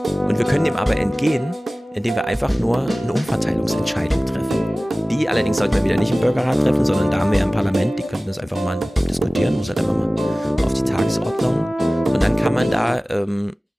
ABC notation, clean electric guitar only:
X:1
M:4/4
L:1/8
Q:"Swing 16ths" 1/4=74
K:Am
V:1 name="Clean electric guitar"
z [GBf] z [GBf] z [GBf] z [GBf] | z [EGc] z [EGc] z [EGc] z [EGc] | z [DFc] z [DFc] z [DFc] z [DFc] | z [EGc] z [EGc] z [EGc] z [EGc] |]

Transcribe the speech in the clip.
Und wir können dem aber entgehen, indem wir einfach nur eine Umverteilungsentscheidung treffen. Die allerdings sollten wir wieder nicht im Bürgerrat treffen, sondern da haben wir ja ein Parlament, die könnten das einfach mal diskutieren, muss halt einfach mal auf die Tagesordnung. Und dann kann man da ähm,